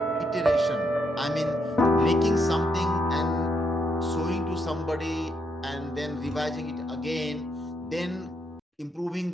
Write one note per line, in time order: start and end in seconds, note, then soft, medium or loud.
0.00 1.76 B2 soft
0.00 1.76 A3 soft
0.00 1.76 D4 soft
0.00 1.82 A4 medium
0.00 0.50 E5 medium
0.46 1.41 D5 medium
1.78 6.23 E2 medium
1.78 6.21 B3 medium
1.78 6.23 E4 soft
1.82 6.25 G4 medium